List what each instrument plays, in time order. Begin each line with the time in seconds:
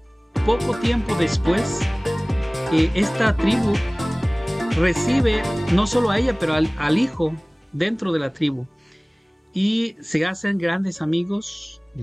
0.36 slap bass G2, analog polysynth A#3 D4 F4 A5, string section F4 G4 A#4, clean electric guitar G4 A#4 D5 F5, kick, closed hi-hat, tambourine, cabasa
0.49 cabasa
0.60 slap bass G1, open hi-hat, tambourine, cabasa
0.72 analog polysynth A#3 D4 F4 A4, muted slap bass stroke, closed hi-hat, tambourine, cabasa
0.84 slap bass G2, kick, clap, closed hi-hat, tambourine, cabasa
0.98 cabasa
1.08 slap bass G1, analog polysynth A#3 D4 F4 A4, muted clean electric guitar stroke, open hi-hat, tambourine, cabasa
1.20 clean electric guitar G4 A#4 D5 F5, closed hi-hat, tambourine, cabasa
1.33 slap bass G2, kick, closed hi-hat, tambourine, cabasa
1.45 analog polysynth A#3 D4 F4 A4, clean electric guitar G4 A#4 D5 E5, cabasa
1.57 slap bass G1, analog polysynth A#3 D4 F4 A4, open hi-hat, tambourine, cabasa
1.70 slap bass G1, closed hi-hat, tambourine, cabasa
1.81 slap bass G2, clean electric guitar G4 A#4 D5 G5, kick, clap, closed hi-hat, tambourine, cabasa
1.95 cabasa
2.05 slap bass G1, analog polysynth A#3 D4 F4 A#4, muted clean electric guitar stroke, open hi-hat, tambourine, cabasa
2.18 closed hi-hat, tambourine, cabasa
2.29 slap bass C2, string section E4 C5, clean electric guitar G4 A#4 C5 E5, kick, closed hi-hat, tambourine, cabasa
2.42 clap, cabasa
2.54 slap bass C3, open hi-hat, tambourine, cabasa
2.66 analog polysynth A#3 D4 E4 G4, muted slap bass stroke, closed hi-hat, tambourine, cabasa
2.78 slap bass C2, kick, clap, closed hi-hat, cabasa
2.91 cabasa
3.02 slap bass C3, analog polysynth A#3 D4 E4 G4, muted clean electric guitar stroke, open hi-hat, tambourine, cabasa
3.14 clean electric guitar G4 A#4 C5 E5, closed hi-hat, tambourine, cabasa
3.26 slap bass F2, string section F4 E5 A5, kick, closed hi-hat, tambourine, cabasa
3.38 analog polysynth A3 C4 E4 G4, clean electric guitar F4 A4 C5 E5, muted slap bass stroke, cabasa
3.50 slap bass F1, analog polysynth A3 C4 E4 G4, open hi-hat, tambourine, cabasa
3.63 slap bass F1, closed hi-hat, tambourine, cabasa
3.74 slap bass F2, clean electric guitar F4 A4 C5 D5, kick, clap, closed hi-hat, tambourine, cabasa
3.88 cabasa
3.99 slap bass F1, analog polysynth A3 C4 E4 A4, muted clean electric guitar stroke, open hi-hat, tambourine, cabasa
4.12 closed hi-hat, tambourine, cabasa
4.23 clean electric guitar G4 A#4 D5 F5, string section G4 F5 A#5, kick, closed hi-hat, cabasa
4.36 cabasa
4.47 slap bass G1, open hi-hat, tambourine, cabasa
4.59 analog polysynth A#3 D4 F4 A4, muted slap bass stroke, closed hi-hat, tambourine, cabasa
4.71 slap bass G2, kick, clap, closed hi-hat, cabasa
4.84 cabasa
4.95 slap bass G1, analog polysynth A#3 D4 F4 A4, muted clean electric guitar stroke, open hi-hat, tambourine, cabasa
5.07 clean electric guitar G4 A#4 D5 F5, closed hi-hat, tambourine, cabasa
5.20 slap bass G2, kick, closed hi-hat, tambourine, cabasa
5.31 analog polysynth A#3 D4 F4 A4, clean electric guitar G4 A#4 D5 F5, cabasa
5.44 slap bass G1, analog polysynth A#3 D4 F4 A4, open hi-hat, tambourine, cabasa
5.56 slap bass G1, closed hi-hat, tambourine, cabasa
5.67 slap bass G2, clean electric guitar G4 A#4 D5 G5, kick, clap, closed hi-hat, tambourine, cabasa
5.81 cabasa
5.91 slap bass G1, analog polysynth A#3 D4 F4 A#4, muted clean electric guitar stroke, open hi-hat, tambourine, cabasa
6.05 closed hi-hat, tambourine, cabasa
6.16 slap bass C2, string section E4 C5, clean electric guitar G4 A#4 C5 E5, kick, closed hi-hat, tambourine, cabasa
6.29 clap, cabasa
6.41 slap bass C3, open hi-hat, tambourine, cabasa
6.53 analog polysynth A#3 D4 E4 G4, muted slap bass stroke, kick, closed hi-hat, tambourine, cabasa
6.65 slap bass C2, kick, clap, closed hi-hat, tambourine, cabasa
6.78 cabasa
6.88 slap bass C3, analog polysynth A#3 D4 E4 G4, muted clean electric guitar stroke, open hi-hat, tambourine, cabasa
7.01 clean electric guitar G4 A#4 C5 E5, closed hi-hat, tambourine, cabasa
7.13 slap bass F2, string section F4 E5 A5, kick, closed hi-hat, tambourine, cabasa
7.25 analog polysynth A3 C4 E4 G4, clean electric guitar F4 A4 C5 E5, cabasa
7.37 slap bass F1, analog polysynth A3 C4 E4 G4, open hi-hat, tambourine, cabasa
7.50 slap bass F1, closed hi-hat, tambourine, cabasa
7.61 slap bass F2, clean electric guitar F4 A4 C5 E5, kick, clap, closed hi-hat, cabasa
7.75 cabasa
7.86 slap bass F1, analog polysynth A3 C4 E4 A4, muted clean electric guitar stroke, open hi-hat, tambourine, cabasa
7.99 closed hi-hat, tambourine, cabasa